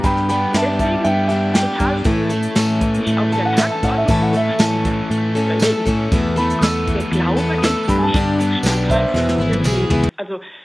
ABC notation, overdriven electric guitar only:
X:1
M:4/4
L:1/8
Q:1/4=118
K:A
V:1 name="Overdriven electric guitar"
=G,, B, D =G, B, D =G D | A,, A, C E, A, C A C | A,, A, C E, A, C A C | E,, A, B, E, A, B, A =G,, |
=G,, B, D =G, E,, E ^G E |]